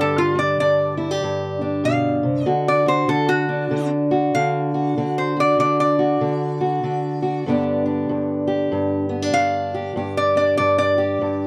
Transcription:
Already playing: D3
0.00 G2 G4 A4
0.18 F4
0.35 D4 D5
0.60 G2 D5
0.97 E4
1.11 G4
1.23 G2
1.61 D4
1.84 B2 F5
2.23 C3
2.42 D3 D#5
2.46 F#4
2.68 D5
2.86 F#4 C5
3.08 D3 A4
3.29 F#4
3.49 D4
3.71 D3
4.11 F#4
4.35 D3 F5
4.74 F#4
4.98 D3 F#4
5.18 C5
5.36 F#4 D5
5.59 D3 D5
5.80 D5
5.99 F#4
6.21 D3
6.61 F#4
6.83 D3
7.22 F#4
7.46 G2 D3 B3 D4 G4
7.86 D4
8.09 G2
8.47 G4
8.72 G2
9.09 B3
9.22 D4
9.34 G2 F5
9.74 G4
9.96 G2 G4
10.17 D5
10.36 D4 D5
10.57 G2 D5
10.78 D5
10.98 G4
11.21 G2

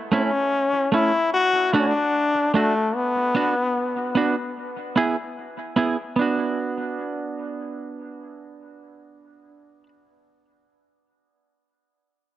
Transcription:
0.12 A3 C#4 E4
0.92 A3 C#4 E4
1.33 F#4
1.73 A3 D4 F#4
1.80 C#4
1.88 D4
2.54 A3 D4 F#4
2.95 B3
3.35 B3 D4 F#4
4.15 B3 D4 F#4
4.96 B3 E4 G#4
5.76 B3 E4 G#4
6.16 B3 D4
6.21 F#4

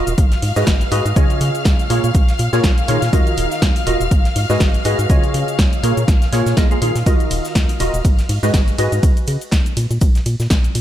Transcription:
Already playing: F4 F#4 A#4 D#5 F5 F6
0.07 D#1, closed hi-hat, shaker
0.18 G#1, kick, closed hi-hat, shaker
0.32 snare, closed hi-hat, shaker
0.42 G#2, open hi-hat
0.56 G#2 G#3 F#4 G#4 B4 D#5, snare, closed hi-hat, shaker
0.67 G#1, kick, snare, closed hi-hat, shaker
0.81 closed hi-hat, shaker
0.91 G#2 F#4 G#4 B4 D#5, open hi-hat, shaker
1.06 G#2, closed hi-hat, shaker
1.16 C#2 C#3 F4 G#4 C#5 D#5, kick, closed hi-hat, shaker
1.30 closed hi-hat, shaker
1.41 C#3, open hi-hat, shaker
1.55 closed hi-hat, shaker
1.65 C#2, kick, snare, closed hi-hat, shaker
1.79 closed hi-hat, shaker
1.90 A#2 A#3 F4 G#4 A#4 C#5, open hi-hat, shaker
2.04 A#2, closed hi-hat, shaker
2.14 A#1, kick, closed hi-hat, shaker
2.28 snare, closed hi-hat, shaker
2.38 A#2, open hi-hat, shaker
2.53 A#2 A#3 F4 G#4 A#4 C#5, snare, closed hi-hat, shaker
2.64 A#1, kick, snare, closed hi-hat, shaker
2.78 closed hi-hat, shaker
2.88 A#2 D#3 F4 G#4 A#4 C#5, open hi-hat, shaker
3.02 A#2, snare, open hi-hat, shaker
3.13 D#2 D#3 F4 F#4 A#4 D#5, kick, closed hi-hat, shaker
3.27 closed hi-hat, shaker
3.37 D#1, open hi-hat, shaker
3.51 snare, closed hi-hat, shaker
3.62 D#2, kick, snare, closed hi-hat, shaker
3.76 closed hi-hat, open hi-hat, shaker
3.87 D#1 F4 F#4 A#4 D#5, open hi-hat, shaker
4.00 D#1, closed hi-hat, shaker
4.11 G#1, kick, closed hi-hat, shaker
4.25 snare, closed hi-hat, shaker
4.36 G#2, open hi-hat
4.50 G#2 G#3 F#4 G#4 B4 D#5, snare, closed hi-hat, shaker
4.60 G#1, kick, snare, closed hi-hat, shaker
4.74 closed hi-hat, shaker
4.84 G#2 F#4 G#4 B4 D#5, open hi-hat, shaker
4.99 G#2, closed hi-hat, shaker
5.10 C#2 C#3 F4 G#4 C#5 D#5, kick, closed hi-hat, shaker
5.23 closed hi-hat, shaker
5.34 C#3, open hi-hat, shaker
5.48 closed hi-hat, shaker
5.59 C#2, kick, snare, closed hi-hat, shaker
5.73 closed hi-hat, shaker
5.83 A#2 A#3 F4 G#4 A#4 C#5, open hi-hat, shaker
5.97 A#2, closed hi-hat, shaker
6.08 A#1, kick, snare, closed hi-hat, shaker
6.22 snare, closed hi-hat, shaker
6.33 A#2 A#3 F4 G#4 A#4 C#5, snare, open hi-hat, shaker
6.46 A#2, snare, closed hi-hat, shaker
6.57 A#1 A#3 F4 G#4 A#4 D#5, kick, snare, closed hi-hat, shaker
6.71 A#3 F4 G#4 A#4 F5, closed hi-hat, shaker
6.82 A#2 D#3 F4 G#4 A#4 F5, open hi-hat, shaker
6.95 A#2, snare, open hi-hat, shaker
7.06 D#2 D#3 F4 F#4 A#4 D#5, kick, closed hi-hat, ride, shaker
7.20 closed hi-hat, shaker
7.31 D#1, open hi-hat, ride, shaker
7.45 snare, closed hi-hat, shaker
7.55 D#2, kick, snare, closed hi-hat, ride, shaker
7.69 closed hi-hat, open hi-hat, shaker
7.80 D#1 F4 F#4 A#4 D#5, open hi-hat, ride, shaker
7.94 D#1, closed hi-hat, shaker
8.05 G#1, kick, closed hi-hat, ride, shaker
8.19 snare, closed hi-hat, shaker
8.29 G#2, open hi-hat, ride
8.43 G#2 G#3 F#4 G#4 B4 D#5, snare, closed hi-hat, shaker
8.54 G#1, kick, snare, closed hi-hat, ride, shaker
8.68 closed hi-hat, shaker
8.78 G#2 F#4 G#4 B4 D#5, open hi-hat, ride, shaker
8.92 G#2, closed hi-hat, shaker
9.03 C#2, kick, closed hi-hat, ride, shaker
9.17 closed hi-hat, shaker
9.27 C#3, open hi-hat, ride, shaker
9.41 closed hi-hat, shaker
9.52 C#2, kick, snare, closed hi-hat, ride, shaker
9.66 closed hi-hat, shaker
9.77 A#2, open hi-hat, ride, shaker
9.91 A#2, closed hi-hat, shaker
10.01 A#1, kick, closed hi-hat, ride, shaker
10.15 snare, closed hi-hat, shaker
10.26 A#2, open hi-hat, ride, shaker
10.40 A#2, snare, closed hi-hat, shaker
10.50 A#1, kick, snare, closed hi-hat, ride, shaker
10.64 closed hi-hat, shaker
10.75 A#2, open hi-hat, ride, shaker

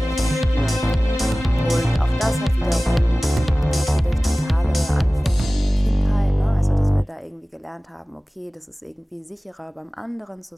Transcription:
Already playing: A1 C4 C5
0.18 A1, open hi-hat
0.31 high conga
0.43 kick
0.57 A1
0.68 open hi-hat
0.83 A1
0.94 kick
1.19 A1, open hi-hat
1.32 low conga
1.45 A#1, kick
1.59 high conga
1.70 open hi-hat
1.84 A#1
1.96 kick
2.21 A#1, open hi-hat
2.34 high conga
2.47 A#1, kick
2.61 A#1
2.72 open hi-hat
2.86 A#1
2.97 kick
3.23 D2, open hi-hat
3.37 low conga
3.48 D2, kick
3.62 high conga
3.73 open hi-hat
3.87 D2, open hi-hat
3.99 kick
4.12 kick
4.24 D2, open hi-hat
4.38 high conga
4.50 kick
4.64 D2
4.75 open hi-hat
4.89 D2
5.00 kick
5.26 G1, kick, crash
5.39 low conga

